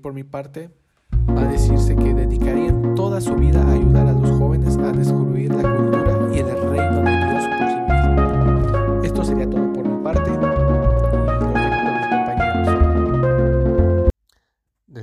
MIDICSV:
0, 0, Header, 1, 4, 480
1, 0, Start_track
1, 0, Key_signature, -5, "minor"
1, 0, Tempo, 562324
1, 966, Time_signature, 4, 2, 24, 8
1, 12037, End_track
2, 0, Start_track
2, 0, Title_t, "Steel pan"
2, 0, Program_c, 0, 114
2, 4814, Note_on_c, 0, 73, 79
2, 5036, Note_off_c, 0, 73, 0
2, 5062, Note_on_c, 0, 73, 84
2, 5113, Note_off_c, 0, 73, 0
2, 5123, Note_on_c, 0, 73, 52
2, 5182, Note_off_c, 0, 73, 0
2, 5193, Note_on_c, 0, 73, 57
2, 5241, Note_off_c, 0, 73, 0
2, 5251, Note_on_c, 0, 73, 50
2, 5310, Note_off_c, 0, 73, 0
2, 5320, Note_on_c, 0, 73, 52
2, 5376, Note_off_c, 0, 73, 0
2, 5386, Note_on_c, 0, 73, 45
2, 5444, Note_off_c, 0, 73, 0
2, 5454, Note_on_c, 0, 73, 47
2, 5509, Note_off_c, 0, 73, 0
2, 5519, Note_on_c, 0, 73, 49
2, 5576, Note_off_c, 0, 73, 0
2, 5591, Note_on_c, 0, 73, 56
2, 5640, Note_off_c, 0, 73, 0
2, 5650, Note_on_c, 0, 73, 53
2, 5707, Note_off_c, 0, 73, 0
2, 5787, Note_on_c, 0, 77, 80
2, 5891, Note_off_c, 0, 77, 0
2, 6026, Note_on_c, 0, 80, 94
2, 6086, Note_off_c, 0, 80, 0
2, 6097, Note_on_c, 0, 80, 69
2, 6153, Note_off_c, 0, 80, 0
2, 6164, Note_on_c, 0, 80, 74
2, 6203, Note_off_c, 0, 80, 0
2, 6214, Note_on_c, 0, 80, 67
2, 6270, Note_off_c, 0, 80, 0
2, 6280, Note_on_c, 0, 80, 73
2, 6333, Note_off_c, 0, 80, 0
2, 6344, Note_on_c, 0, 80, 68
2, 6407, Note_off_c, 0, 80, 0
2, 6417, Note_on_c, 0, 80, 74
2, 6471, Note_off_c, 0, 80, 0
2, 6500, Note_on_c, 0, 78, 77
2, 6741, Note_off_c, 0, 78, 0
2, 6741, Note_on_c, 0, 77, 85
2, 6846, Note_off_c, 0, 77, 0
2, 6978, Note_on_c, 0, 75, 84
2, 7034, Note_off_c, 0, 75, 0
2, 7044, Note_on_c, 0, 75, 60
2, 7103, Note_off_c, 0, 75, 0
2, 7114, Note_on_c, 0, 75, 60
2, 7165, Note_off_c, 0, 75, 0
2, 7180, Note_on_c, 0, 75, 60
2, 7225, Note_off_c, 0, 75, 0
2, 7235, Note_on_c, 0, 75, 66
2, 7295, Note_off_c, 0, 75, 0
2, 7309, Note_on_c, 0, 75, 54
2, 7360, Note_off_c, 0, 75, 0
2, 7370, Note_on_c, 0, 75, 64
2, 7421, Note_off_c, 0, 75, 0
2, 7460, Note_on_c, 0, 73, 77
2, 8379, Note_off_c, 0, 73, 0
2, 8671, Note_on_c, 0, 73, 83
2, 8892, Note_off_c, 0, 73, 0
2, 8902, Note_on_c, 0, 73, 81
2, 8965, Note_off_c, 0, 73, 0
2, 8975, Note_on_c, 0, 73, 60
2, 9032, Note_off_c, 0, 73, 0
2, 9043, Note_on_c, 0, 73, 57
2, 9094, Note_off_c, 0, 73, 0
2, 9115, Note_on_c, 0, 73, 53
2, 9158, Note_off_c, 0, 73, 0
2, 9168, Note_on_c, 0, 73, 55
2, 9227, Note_off_c, 0, 73, 0
2, 9239, Note_on_c, 0, 73, 50
2, 9293, Note_off_c, 0, 73, 0
2, 9305, Note_on_c, 0, 73, 51
2, 9350, Note_off_c, 0, 73, 0
2, 9360, Note_on_c, 0, 73, 49
2, 9411, Note_off_c, 0, 73, 0
2, 9421, Note_on_c, 0, 73, 60
2, 9482, Note_off_c, 0, 73, 0
2, 9503, Note_on_c, 0, 73, 59
2, 9551, Note_off_c, 0, 73, 0
2, 9628, Note_on_c, 0, 75, 78
2, 9841, Note_off_c, 0, 75, 0
2, 9862, Note_on_c, 0, 80, 90
2, 9924, Note_off_c, 0, 80, 0
2, 9939, Note_on_c, 0, 80, 71
2, 9993, Note_off_c, 0, 80, 0
2, 10003, Note_on_c, 0, 80, 78
2, 10051, Note_off_c, 0, 80, 0
2, 10062, Note_on_c, 0, 80, 65
2, 10112, Note_off_c, 0, 80, 0
2, 10123, Note_on_c, 0, 80, 76
2, 10183, Note_off_c, 0, 80, 0
2, 10204, Note_on_c, 0, 80, 67
2, 10255, Note_off_c, 0, 80, 0
2, 10266, Note_on_c, 0, 80, 71
2, 10313, Note_off_c, 0, 80, 0
2, 10343, Note_on_c, 0, 78, 77
2, 10558, Note_off_c, 0, 78, 0
2, 10583, Note_on_c, 0, 77, 96
2, 10817, Note_on_c, 0, 75, 87
2, 10821, Note_off_c, 0, 77, 0
2, 10879, Note_off_c, 0, 75, 0
2, 10889, Note_on_c, 0, 75, 65
2, 10946, Note_off_c, 0, 75, 0
2, 10956, Note_on_c, 0, 75, 64
2, 11001, Note_off_c, 0, 75, 0
2, 11011, Note_on_c, 0, 75, 56
2, 11063, Note_off_c, 0, 75, 0
2, 11073, Note_on_c, 0, 75, 63
2, 11133, Note_off_c, 0, 75, 0
2, 11144, Note_on_c, 0, 75, 58
2, 11204, Note_off_c, 0, 75, 0
2, 11216, Note_on_c, 0, 75, 66
2, 11267, Note_off_c, 0, 75, 0
2, 11293, Note_on_c, 0, 72, 72
2, 11353, Note_off_c, 0, 72, 0
2, 11362, Note_on_c, 0, 72, 48
2, 11418, Note_off_c, 0, 72, 0
2, 11428, Note_on_c, 0, 72, 46
2, 11480, Note_off_c, 0, 72, 0
2, 11491, Note_on_c, 0, 72, 43
2, 11538, Note_off_c, 0, 72, 0
2, 11548, Note_on_c, 0, 72, 46
2, 11603, Note_off_c, 0, 72, 0
2, 11613, Note_on_c, 0, 72, 41
2, 11672, Note_off_c, 0, 72, 0
2, 11683, Note_on_c, 0, 72, 43
2, 11725, Note_off_c, 0, 72, 0
2, 11735, Note_on_c, 0, 72, 42
2, 11795, Note_off_c, 0, 72, 0
2, 11805, Note_on_c, 0, 72, 45
2, 11853, Note_off_c, 0, 72, 0
2, 11863, Note_on_c, 0, 72, 42
2, 11924, Note_off_c, 0, 72, 0
2, 11933, Note_on_c, 0, 72, 47
2, 11982, Note_off_c, 0, 72, 0
2, 11992, Note_on_c, 0, 72, 44
2, 12037, Note_off_c, 0, 72, 0
2, 12037, End_track
3, 0, Start_track
3, 0, Title_t, "Steel pan"
3, 0, Program_c, 1, 114
3, 1094, Note_on_c, 1, 58, 68
3, 1097, Note_on_c, 1, 61, 57
3, 1099, Note_on_c, 1, 65, 77
3, 1162, Note_off_c, 1, 58, 0
3, 1163, Note_off_c, 1, 61, 0
3, 1164, Note_off_c, 1, 65, 0
3, 1205, Note_on_c, 1, 58, 70
3, 1205, Note_on_c, 1, 61, 64
3, 1206, Note_on_c, 1, 68, 78
3, 1356, Note_off_c, 1, 58, 0
3, 1357, Note_off_c, 1, 61, 0
3, 1357, Note_off_c, 1, 68, 0
3, 1443, Note_on_c, 1, 61, 62
3, 1445, Note_on_c, 1, 58, 65
3, 1447, Note_on_c, 1, 65, 68
3, 1596, Note_off_c, 1, 61, 0
3, 1597, Note_off_c, 1, 58, 0
3, 1597, Note_off_c, 1, 65, 0
3, 1686, Note_on_c, 1, 58, 72
3, 1686, Note_on_c, 1, 61, 68
3, 1689, Note_on_c, 1, 65, 77
3, 1904, Note_off_c, 1, 61, 0
3, 1905, Note_off_c, 1, 58, 0
3, 1906, Note_off_c, 1, 65, 0
3, 2059, Note_on_c, 1, 58, 61
3, 2060, Note_on_c, 1, 65, 70
3, 2061, Note_on_c, 1, 61, 61
3, 2125, Note_off_c, 1, 58, 0
3, 2125, Note_off_c, 1, 65, 0
3, 2126, Note_off_c, 1, 61, 0
3, 2169, Note_on_c, 1, 65, 79
3, 2172, Note_on_c, 1, 58, 70
3, 2172, Note_on_c, 1, 61, 65
3, 2319, Note_off_c, 1, 65, 0
3, 2321, Note_off_c, 1, 58, 0
3, 2321, Note_off_c, 1, 61, 0
3, 2419, Note_on_c, 1, 61, 61
3, 2422, Note_on_c, 1, 58, 66
3, 2422, Note_on_c, 1, 65, 74
3, 2632, Note_off_c, 1, 61, 0
3, 2633, Note_off_c, 1, 58, 0
3, 2633, Note_off_c, 1, 65, 0
3, 2785, Note_on_c, 1, 58, 67
3, 2785, Note_on_c, 1, 61, 67
3, 2787, Note_on_c, 1, 65, 82
3, 2893, Note_off_c, 1, 58, 0
3, 2893, Note_off_c, 1, 61, 0
3, 2894, Note_off_c, 1, 65, 0
3, 3027, Note_on_c, 1, 61, 69
3, 3028, Note_on_c, 1, 56, 73
3, 3029, Note_on_c, 1, 65, 86
3, 3089, Note_off_c, 1, 61, 0
3, 3090, Note_off_c, 1, 56, 0
3, 3090, Note_off_c, 1, 65, 0
3, 3135, Note_on_c, 1, 56, 66
3, 3135, Note_on_c, 1, 61, 67
3, 3136, Note_on_c, 1, 65, 77
3, 3283, Note_off_c, 1, 56, 0
3, 3283, Note_off_c, 1, 61, 0
3, 3283, Note_off_c, 1, 65, 0
3, 3371, Note_on_c, 1, 68, 74
3, 3373, Note_on_c, 1, 56, 73
3, 3373, Note_on_c, 1, 61, 58
3, 3521, Note_off_c, 1, 68, 0
3, 3522, Note_off_c, 1, 56, 0
3, 3522, Note_off_c, 1, 61, 0
3, 3614, Note_on_c, 1, 65, 81
3, 3615, Note_on_c, 1, 61, 70
3, 3616, Note_on_c, 1, 56, 69
3, 3830, Note_off_c, 1, 61, 0
3, 3830, Note_off_c, 1, 65, 0
3, 3831, Note_off_c, 1, 56, 0
3, 3981, Note_on_c, 1, 56, 68
3, 3981, Note_on_c, 1, 65, 72
3, 3984, Note_on_c, 1, 61, 56
3, 4046, Note_off_c, 1, 65, 0
3, 4047, Note_off_c, 1, 56, 0
3, 4048, Note_off_c, 1, 61, 0
3, 4085, Note_on_c, 1, 61, 63
3, 4086, Note_on_c, 1, 65, 77
3, 4090, Note_on_c, 1, 56, 72
3, 4238, Note_off_c, 1, 61, 0
3, 4238, Note_off_c, 1, 65, 0
3, 4240, Note_off_c, 1, 56, 0
3, 4324, Note_on_c, 1, 65, 69
3, 4325, Note_on_c, 1, 56, 63
3, 4325, Note_on_c, 1, 61, 62
3, 4545, Note_off_c, 1, 56, 0
3, 4545, Note_off_c, 1, 61, 0
3, 4545, Note_off_c, 1, 65, 0
3, 4694, Note_on_c, 1, 56, 72
3, 4694, Note_on_c, 1, 61, 64
3, 4695, Note_on_c, 1, 65, 81
3, 4808, Note_off_c, 1, 56, 0
3, 4808, Note_off_c, 1, 61, 0
3, 4809, Note_off_c, 1, 65, 0
3, 4940, Note_on_c, 1, 65, 75
3, 4941, Note_on_c, 1, 58, 66
3, 4941, Note_on_c, 1, 61, 59
3, 5006, Note_off_c, 1, 65, 0
3, 5007, Note_off_c, 1, 58, 0
3, 5007, Note_off_c, 1, 61, 0
3, 5055, Note_on_c, 1, 58, 63
3, 5057, Note_on_c, 1, 61, 59
3, 5059, Note_on_c, 1, 65, 74
3, 5203, Note_off_c, 1, 58, 0
3, 5204, Note_off_c, 1, 61, 0
3, 5205, Note_off_c, 1, 65, 0
3, 5293, Note_on_c, 1, 61, 57
3, 5296, Note_on_c, 1, 58, 67
3, 5297, Note_on_c, 1, 65, 71
3, 5509, Note_off_c, 1, 61, 0
3, 5511, Note_off_c, 1, 58, 0
3, 5511, Note_off_c, 1, 65, 0
3, 5652, Note_on_c, 1, 58, 54
3, 5655, Note_on_c, 1, 61, 52
3, 5660, Note_on_c, 1, 65, 62
3, 5793, Note_off_c, 1, 58, 0
3, 5794, Note_off_c, 1, 61, 0
3, 5796, Note_off_c, 1, 65, 0
3, 5888, Note_on_c, 1, 58, 63
3, 5889, Note_on_c, 1, 61, 57
3, 5893, Note_on_c, 1, 65, 61
3, 5960, Note_off_c, 1, 58, 0
3, 5961, Note_off_c, 1, 61, 0
3, 5962, Note_off_c, 1, 65, 0
3, 5999, Note_on_c, 1, 61, 64
3, 6002, Note_on_c, 1, 65, 71
3, 6004, Note_on_c, 1, 58, 61
3, 6155, Note_off_c, 1, 61, 0
3, 6156, Note_off_c, 1, 65, 0
3, 6157, Note_off_c, 1, 58, 0
3, 6245, Note_on_c, 1, 58, 64
3, 6245, Note_on_c, 1, 61, 54
3, 6246, Note_on_c, 1, 68, 66
3, 6397, Note_off_c, 1, 58, 0
3, 6397, Note_off_c, 1, 61, 0
3, 6398, Note_off_c, 1, 68, 0
3, 6483, Note_on_c, 1, 65, 66
3, 6485, Note_on_c, 1, 61, 53
3, 6487, Note_on_c, 1, 58, 60
3, 6704, Note_off_c, 1, 65, 0
3, 6705, Note_off_c, 1, 61, 0
3, 6706, Note_off_c, 1, 58, 0
3, 6857, Note_on_c, 1, 61, 64
3, 6858, Note_on_c, 1, 56, 67
3, 6858, Note_on_c, 1, 65, 73
3, 6924, Note_off_c, 1, 61, 0
3, 6925, Note_off_c, 1, 56, 0
3, 6925, Note_off_c, 1, 65, 0
3, 6977, Note_on_c, 1, 56, 66
3, 6977, Note_on_c, 1, 61, 60
3, 6978, Note_on_c, 1, 68, 73
3, 7123, Note_off_c, 1, 56, 0
3, 7123, Note_off_c, 1, 61, 0
3, 7124, Note_off_c, 1, 68, 0
3, 7215, Note_on_c, 1, 56, 66
3, 7218, Note_on_c, 1, 65, 73
3, 7219, Note_on_c, 1, 61, 54
3, 7430, Note_off_c, 1, 56, 0
3, 7431, Note_off_c, 1, 61, 0
3, 7431, Note_off_c, 1, 65, 0
3, 7577, Note_on_c, 1, 56, 55
3, 7577, Note_on_c, 1, 61, 54
3, 7577, Note_on_c, 1, 65, 65
3, 7714, Note_off_c, 1, 56, 0
3, 7714, Note_off_c, 1, 61, 0
3, 7714, Note_off_c, 1, 65, 0
3, 7810, Note_on_c, 1, 61, 56
3, 7811, Note_on_c, 1, 68, 66
3, 7813, Note_on_c, 1, 56, 57
3, 7881, Note_off_c, 1, 61, 0
3, 7881, Note_off_c, 1, 68, 0
3, 7882, Note_off_c, 1, 56, 0
3, 7918, Note_on_c, 1, 56, 68
3, 7918, Note_on_c, 1, 61, 61
3, 7920, Note_on_c, 1, 65, 72
3, 8073, Note_off_c, 1, 56, 0
3, 8074, Note_off_c, 1, 61, 0
3, 8074, Note_off_c, 1, 65, 0
3, 8161, Note_on_c, 1, 65, 79
3, 8162, Note_on_c, 1, 56, 80
3, 8162, Note_on_c, 1, 61, 67
3, 8315, Note_off_c, 1, 56, 0
3, 8315, Note_off_c, 1, 61, 0
3, 8315, Note_off_c, 1, 65, 0
3, 8404, Note_on_c, 1, 56, 70
3, 8409, Note_on_c, 1, 63, 83
3, 8410, Note_on_c, 1, 61, 64
3, 8623, Note_off_c, 1, 56, 0
3, 8626, Note_off_c, 1, 61, 0
3, 8626, Note_off_c, 1, 63, 0
3, 8779, Note_on_c, 1, 58, 66
3, 8780, Note_on_c, 1, 63, 62
3, 8781, Note_on_c, 1, 66, 77
3, 8844, Note_off_c, 1, 58, 0
3, 8845, Note_off_c, 1, 63, 0
3, 8845, Note_off_c, 1, 66, 0
3, 8888, Note_on_c, 1, 66, 72
3, 8889, Note_on_c, 1, 58, 71
3, 8890, Note_on_c, 1, 63, 60
3, 9038, Note_off_c, 1, 58, 0
3, 9038, Note_off_c, 1, 66, 0
3, 9039, Note_off_c, 1, 63, 0
3, 9128, Note_on_c, 1, 63, 63
3, 9129, Note_on_c, 1, 58, 61
3, 9131, Note_on_c, 1, 66, 71
3, 9345, Note_off_c, 1, 58, 0
3, 9345, Note_off_c, 1, 63, 0
3, 9346, Note_off_c, 1, 66, 0
3, 9499, Note_on_c, 1, 58, 60
3, 9499, Note_on_c, 1, 63, 56
3, 9503, Note_on_c, 1, 66, 64
3, 9634, Note_off_c, 1, 58, 0
3, 9634, Note_off_c, 1, 63, 0
3, 9636, Note_off_c, 1, 66, 0
3, 9734, Note_on_c, 1, 63, 62
3, 9736, Note_on_c, 1, 58, 65
3, 9739, Note_on_c, 1, 68, 71
3, 9801, Note_off_c, 1, 63, 0
3, 9802, Note_off_c, 1, 58, 0
3, 9804, Note_off_c, 1, 68, 0
3, 9857, Note_on_c, 1, 58, 69
3, 9858, Note_on_c, 1, 63, 60
3, 9860, Note_on_c, 1, 65, 75
3, 10002, Note_off_c, 1, 58, 0
3, 10002, Note_off_c, 1, 63, 0
3, 10003, Note_off_c, 1, 65, 0
3, 10095, Note_on_c, 1, 58, 64
3, 10096, Note_on_c, 1, 63, 60
3, 10100, Note_on_c, 1, 66, 69
3, 10241, Note_off_c, 1, 58, 0
3, 10241, Note_off_c, 1, 63, 0
3, 10243, Note_off_c, 1, 66, 0
3, 10338, Note_on_c, 1, 66, 72
3, 10340, Note_on_c, 1, 58, 65
3, 10341, Note_on_c, 1, 63, 59
3, 10549, Note_off_c, 1, 66, 0
3, 10550, Note_off_c, 1, 58, 0
3, 10551, Note_off_c, 1, 63, 0
3, 10705, Note_on_c, 1, 57, 64
3, 10706, Note_on_c, 1, 60, 59
3, 10708, Note_on_c, 1, 65, 72
3, 10766, Note_off_c, 1, 57, 0
3, 10767, Note_off_c, 1, 60, 0
3, 10767, Note_off_c, 1, 65, 0
3, 10813, Note_on_c, 1, 60, 59
3, 10814, Note_on_c, 1, 65, 78
3, 10816, Note_on_c, 1, 57, 62
3, 10959, Note_off_c, 1, 60, 0
3, 10960, Note_off_c, 1, 57, 0
3, 10960, Note_off_c, 1, 65, 0
3, 11054, Note_on_c, 1, 57, 60
3, 11056, Note_on_c, 1, 65, 65
3, 11057, Note_on_c, 1, 60, 56
3, 11267, Note_off_c, 1, 57, 0
3, 11268, Note_off_c, 1, 60, 0
3, 11268, Note_off_c, 1, 65, 0
3, 11422, Note_on_c, 1, 57, 55
3, 11423, Note_on_c, 1, 60, 50
3, 11424, Note_on_c, 1, 65, 66
3, 11554, Note_off_c, 1, 57, 0
3, 11555, Note_off_c, 1, 60, 0
3, 11556, Note_off_c, 1, 65, 0
3, 11655, Note_on_c, 1, 57, 62
3, 11656, Note_on_c, 1, 60, 54
3, 11657, Note_on_c, 1, 65, 62
3, 11720, Note_off_c, 1, 57, 0
3, 11721, Note_off_c, 1, 60, 0
3, 11722, Note_off_c, 1, 65, 0
3, 11767, Note_on_c, 1, 57, 69
3, 11769, Note_on_c, 1, 60, 58
3, 11769, Note_on_c, 1, 65, 74
3, 11915, Note_off_c, 1, 57, 0
3, 11916, Note_off_c, 1, 65, 0
3, 11917, Note_off_c, 1, 60, 0
3, 12007, Note_on_c, 1, 57, 59
3, 12009, Note_on_c, 1, 65, 59
3, 12010, Note_on_c, 1, 60, 54
3, 12037, Note_off_c, 1, 57, 0
3, 12037, Note_off_c, 1, 60, 0
3, 12037, Note_off_c, 1, 65, 0
3, 12037, End_track
4, 0, Start_track
4, 0, Title_t, "Upright bass"
4, 0, Program_c, 2, 32
4, 960, Note_on_c, 2, 34, 70
4, 1255, Note_off_c, 2, 34, 0
4, 1331, Note_on_c, 2, 32, 74
4, 2095, Note_off_c, 2, 32, 0
4, 2297, Note_on_c, 2, 46, 76
4, 2767, Note_off_c, 2, 46, 0
4, 2882, Note_on_c, 2, 37, 75
4, 3177, Note_off_c, 2, 37, 0
4, 3256, Note_on_c, 2, 36, 80
4, 4019, Note_off_c, 2, 36, 0
4, 4211, Note_on_c, 2, 49, 80
4, 4684, Note_off_c, 2, 49, 0
4, 4806, Note_on_c, 2, 46, 73
4, 5099, Note_off_c, 2, 46, 0
4, 5167, Note_on_c, 2, 44, 72
4, 5361, Note_off_c, 2, 44, 0
4, 5410, Note_on_c, 2, 41, 69
4, 6174, Note_off_c, 2, 41, 0
4, 6727, Note_on_c, 2, 37, 75
4, 7019, Note_off_c, 2, 37, 0
4, 7090, Note_on_c, 2, 36, 70
4, 7283, Note_off_c, 2, 36, 0
4, 7337, Note_on_c, 2, 32, 71
4, 8097, Note_off_c, 2, 32, 0
4, 8645, Note_on_c, 2, 39, 81
4, 8938, Note_off_c, 2, 39, 0
4, 9012, Note_on_c, 2, 37, 77
4, 9203, Note_off_c, 2, 37, 0
4, 9253, Note_on_c, 2, 34, 76
4, 10014, Note_off_c, 2, 34, 0
4, 10560, Note_on_c, 2, 41, 78
4, 10853, Note_off_c, 2, 41, 0
4, 10926, Note_on_c, 2, 39, 75
4, 11119, Note_off_c, 2, 39, 0
4, 11170, Note_on_c, 2, 36, 68
4, 11640, Note_off_c, 2, 36, 0
4, 11761, Note_on_c, 2, 41, 67
4, 11978, Note_off_c, 2, 41, 0
4, 12005, Note_on_c, 2, 39, 71
4, 12037, Note_off_c, 2, 39, 0
4, 12037, End_track
0, 0, End_of_file